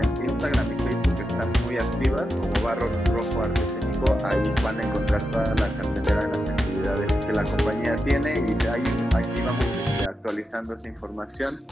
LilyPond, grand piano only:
\new Staff \with { instrumentName = "Grand piano" } { \time 4/4 \key bes \dorian \tempo 4 = 119 <des' f'>8 <bes des'>2 r4. | <c' g'>2 <c' f'>4 <c' f'>4 | <c' ees'>8 <aes' c''>2 r4. | <ees' bes'>2 <ees' aes'>4 <ees' aes'>4 |
<des' f'>8 <des' f'>2 r8 <des' g'>4 | }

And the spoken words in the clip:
En Instagram y Facebook están muy activas como Barro Rojo Arte Escénico. Ahí van a encontrar toda la cartelera de las actividades que la compañía tiene y ahí, ahí vamos este, actualizando esa información.